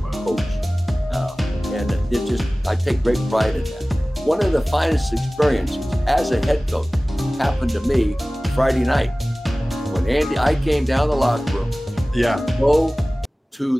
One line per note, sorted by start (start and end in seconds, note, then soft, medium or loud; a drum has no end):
0.00 0.14 C5 loud
0.12 1.36 G#3 medium
0.12 1.36 C4 medium
0.12 1.36 D#4 medium
0.12 1.36 F4 medium
0.12 0.62 D#5 loud
0.12 closed hi-hat medium
0.12 open hi-hat loud
0.12 shaker medium
0.27 closed hi-hat medium
0.27 shaker soft
0.37 0.58 F1 medium
0.37 kick loud
0.37 snare loud
0.37 closed hi-hat medium
0.37 shaker medium
0.53 snare soft
0.63 0.83 F2 medium
0.63 0.90 F5 loud
0.63 closed hi-hat medium
0.63 open hi-hat loud
0.63 shaker medium
0.78 closed hi-hat medium
0.78 shaker soft
0.88 0.99 D#2 medium
0.88 1.40 D#5 loud
0.88 kick loud
0.88 closed hi-hat medium
0.88 shaker medium
1.13 1.25 C3 medium
1.13 closed hi-hat medium
1.13 open hi-hat loud
1.13 shaker loud
1.28 closed hi-hat medium
1.28 shaker soft
1.38 1.61 G#3 loud
1.38 1.61 C4 medium
1.38 1.61 D#4 medium
1.38 1.61 F4 loud
1.38 1.63 C5 loud
1.38 kick loud
1.38 snare loud
1.38 closed hi-hat medium
1.38 closed hi-hat loud
1.38 shaker medium
1.54 1.61 D#2 medium
1.63 2.12 G#3 loud
1.63 2.12 C4 medium
1.63 2.12 D#4 medium
1.63 2.12 F4 loud
1.63 2.61 C5 loud
1.63 closed hi-hat medium
1.63 open hi-hat loud
1.63 shaker medium
1.79 1.87 C2 medium
1.79 closed hi-hat medium
1.79 shaker soft
1.89 2.00 F2 loud
1.89 kick loud
1.89 closed hi-hat medium
1.89 shaker medium
2.04 closed hi-hat soft
2.14 2.33 G#3 loud
2.14 2.33 C4 medium
2.14 2.33 D#4 medium
2.14 2.33 G4 loud
2.14 closed hi-hat medium
2.14 open hi-hat loud
2.14 shaker medium
2.29 kick medium
2.29 snare soft
2.29 closed hi-hat medium
2.29 shaker soft
2.40 2.60 F1 medium
2.40 kick loud
2.40 snare loud
2.40 closed hi-hat medium
2.40 shaker medium
2.64 2.85 F2 medium
2.64 closed hi-hat medium
2.64 open hi-hat loud
2.64 shaker loud
2.80 closed hi-hat medium
2.80 shaker soft
2.89 3.01 D#2 medium
2.89 kick loud
2.89 closed hi-hat medium
2.89 shaker medium
3.05 3.13 G#3 medium
3.05 3.13 C4 medium
3.05 3.13 D#4 medium
3.05 3.13 F4 medium
3.05 snare soft
3.05 open hi-hat medium
3.14 3.26 C3 medium
3.14 3.34 G#3 medium
3.14 3.34 C4 medium
3.14 3.34 D#4 medium
3.14 3.34 G4 loud
3.14 open hi-hat medium
3.14 open hi-hat loud
3.14 shaker loud
3.30 snare soft
3.30 closed hi-hat medium
3.30 shaker soft
3.40 3.92 A#4 medium
3.40 kick loud
3.40 snare loud
3.40 closed hi-hat medium
3.40 shaker medium
3.55 3.63 D#2 loud
3.65 snare medium
3.65 closed hi-hat medium
3.65 open hi-hat loud
3.65 shaker loud
3.80 3.88 C2 medium
3.80 snare soft
3.80 closed hi-hat medium
3.80 shaker soft
3.90 4.02 D#2 loud
3.90 4.18 C5 medium
3.90 kick loud
3.90 closed hi-hat medium
3.90 shaker medium
4.16 5.40 G3 medium
4.16 5.40 C#4 medium
4.16 5.40 D#4 medium
4.16 5.40 F4 medium
4.16 4.68 D#5 loud
4.16 closed hi-hat medium
4.16 open hi-hat loud
4.16 shaker medium
4.31 closed hi-hat medium
4.31 shaker soft
4.41 4.61 D#1 medium
4.41 kick loud
4.41 snare loud
4.41 closed hi-hat loud
4.41 closed hi-hat medium
4.41 shaker medium
4.56 snare soft
4.66 4.87 D#2 medium
4.66 4.93 F5 loud
4.66 closed hi-hat medium
4.66 open hi-hat loud
4.66 shaker loud
4.81 closed hi-hat medium
4.81 shaker soft
4.92 5.03 C#2 medium
4.92 5.44 G5 loud
4.92 kick loud
4.92 closed hi-hat medium
4.92 shaker medium
5.16 5.28 C3 medium
5.16 closed hi-hat medium
5.16 open hi-hat loud
5.16 shaker loud
5.32 closed hi-hat medium
5.32 shaker soft
5.42 5.65 G3 loud
5.42 5.65 C#4 medium
5.42 5.65 D#4 medium
5.42 5.65 F4 loud
5.42 5.69 F5 loud
5.42 kick loud
5.42 snare loud
5.42 closed hi-hat medium
5.42 shaker soft
5.57 5.65 C#2 medium
5.67 6.15 G3 loud
5.67 6.15 C#4 medium
5.67 6.15 D#4 medium
5.67 6.15 F4 loud
5.67 6.68 D#5 loud
5.67 closed hi-hat medium
5.67 open hi-hat loud
5.67 shaker loud
5.82 5.90 A#1 medium
5.82 closed hi-hat medium
5.82 shaker soft
5.92 6.04 D#2 loud
5.92 kick loud
5.92 closed hi-hat medium
5.92 shaker medium
6.07 closed hi-hat soft
6.18 6.36 G3 loud
6.18 6.36 C#4 medium
6.18 6.36 D#4 medium
6.18 6.36 G4 loud
6.18 closed hi-hat medium
6.18 open hi-hat loud
6.18 shaker loud
6.33 kick medium
6.33 snare soft
6.33 closed hi-hat medium
6.33 shaker soft
6.42 6.63 D#1 medium
6.42 kick loud
6.42 snare loud
6.42 closed hi-hat medium
6.42 shaker medium
6.68 6.88 D#2 medium
6.68 closed hi-hat medium
6.68 open hi-hat loud
6.68 shaker medium
6.83 closed hi-hat medium
6.83 shaker soft
6.93 7.05 C#2 medium
6.93 kick loud
6.93 closed hi-hat medium
6.93 shaker medium
7.08 7.16 G3 medium
7.08 7.16 C#4 medium
7.08 7.16 D#4 medium
7.08 7.16 F4 medium
7.08 snare soft
7.08 open hi-hat medium
7.18 7.30 C3 medium
7.18 7.37 G3 medium
7.18 7.37 C#4 medium
7.18 7.37 D#4 medium
7.18 7.37 G4 loud
7.18 open hi-hat loud
7.18 open hi-hat medium
7.18 shaker loud
7.33 snare soft
7.33 closed hi-hat medium
7.33 shaker soft
7.44 7.78 D#2 medium
7.44 7.96 C5 loud
7.44 kick loud
7.44 snare loud
7.44 closed hi-hat medium
7.44 shaker medium
7.69 snare medium
7.69 closed hi-hat medium
7.69 open hi-hat loud
7.69 shaker medium
7.83 7.92 D#1 loud
7.83 snare medium
7.83 closed hi-hat medium
7.83 shaker soft
7.94 8.05 C#2 loud
7.94 8.21 C#5 loud
7.94 kick loud
7.94 closed hi-hat medium
7.94 shaker medium
8.19 9.43 A#3 medium
8.19 9.43 C#4 medium
8.19 9.43 D#4 medium
8.19 9.43 F4 medium
8.19 8.71 F5 loud
8.19 closed hi-hat medium
8.19 open hi-hat loud
8.19 shaker medium
8.34 closed hi-hat medium
8.34 shaker soft
8.44 8.65 C#3 medium
8.44 kick loud
8.44 snare loud
8.44 closed hi-hat medium
8.44 shaker medium
8.60 snare soft
8.69 8.90 C#2 medium
8.69 8.97 G5 loud
8.69 closed hi-hat medium
8.69 open hi-hat loud
8.69 shaker medium
8.85 closed hi-hat medium
8.85 shaker soft
8.95 9.06 A#2 medium
8.95 9.47 F5 loud
8.95 kick loud
8.95 closed hi-hat medium
8.95 shaker soft
9.20 9.31 A#2 medium
9.20 closed hi-hat medium
9.20 open hi-hat loud
9.20 shaker medium
9.35 closed hi-hat medium
9.35 shaker soft
9.45 9.68 A#3 loud
9.45 9.68 C#4 medium
9.45 9.68 D#4 medium
9.45 9.68 F4 loud
9.45 9.70 C#5 loud
9.45 kick loud
9.45 snare loud
9.45 closed hi-hat medium
9.45 shaker medium
9.60 9.68 A#2 medium
9.71 10.19 A#3 loud
9.71 10.19 C#4 medium
9.71 10.19 D#4 medium
9.71 10.19 F4 loud
9.71 10.68 C#5 medium
9.71 closed hi-hat medium
9.71 open hi-hat loud
9.71 shaker medium
9.86 9.93 G#2 medium
9.86 closed hi-hat medium
9.86 shaker soft
9.95 10.07 C#2 loud
9.95 kick loud
9.95 closed hi-hat medium
9.95 shaker soft
10.11 closed hi-hat soft
10.21 10.39 A#3 loud
10.21 10.39 C#4 medium
10.21 10.39 D#4 medium
10.21 10.39 G#4 loud
10.21 closed hi-hat medium
10.21 open hi-hat loud
10.21 shaker medium
10.35 kick medium
10.35 snare medium
10.35 closed hi-hat medium
10.35 shaker soft
10.46 10.66 C#3 medium
10.46 kick loud
10.46 snare loud
10.46 closed hi-hat medium
10.46 shaker medium
10.71 10.92 C#2 medium
10.71 closed hi-hat medium
10.71 open hi-hat loud
10.71 shaker medium
10.86 closed hi-hat medium
10.86 shaker soft
10.96 11.08 A#2 medium
10.96 kick loud
10.96 closed hi-hat medium
10.96 shaker medium
11.12 11.19 A#3 medium
11.12 11.19 C#4 medium
11.12 11.19 D#4 medium
11.12 11.19 F4 medium
11.12 snare soft
11.12 open hi-hat medium
11.21 11.33 A#2 medium
11.21 11.40 A#3 medium
11.21 11.40 C#4 medium
11.21 11.40 D#4 medium
11.21 11.40 G#4 loud
11.21 open hi-hat medium
11.21 open hi-hat loud
11.21 shaker medium
11.37 snare soft
11.37 closed hi-hat medium
11.37 shaker soft
11.47 11.99 A#4 medium
11.47 kick loud
11.47 snare loud
11.47 closed hi-hat loud
11.47 closed hi-hat medium
11.47 shaker medium
11.62 11.70 A#2 medium
11.72 snare medium
11.72 closed hi-hat medium
11.72 open hi-hat loud
11.72 shaker medium
11.87 11.95 G#2 medium
11.87 snare medium
11.87 closed hi-hat medium
11.87 shaker soft
11.97 12.09 A#1 loud
11.97 12.24 C5 loud
11.97 kick loud
11.97 closed hi-hat medium
11.97 shaker medium
12.23 13.25 A#3 medium
12.23 13.25 C4 medium
12.23 13.25 C#4 medium
12.23 13.25 G#4 medium
12.23 13.00 D#5 loud
12.23 closed hi-hat medium
12.23 open hi-hat loud
12.23 shaker medium
12.38 closed hi-hat medium
12.38 shaker soft
12.47 12.68 A#2 medium
12.47 kick loud
12.47 snare loud
12.47 closed hi-hat medium
12.47 shaker soft
12.62 snare soft
12.73 12.93 A#1 medium
12.73 closed hi-hat medium
12.73 open hi-hat loud
12.73 shaker medium
12.88 closed hi-hat medium
12.88 shaker soft
12.98 13.10 G#2 medium
12.98 13.25 F5 loud
12.98 kick loud
12.98 closed hi-hat medium
12.98 shaker medium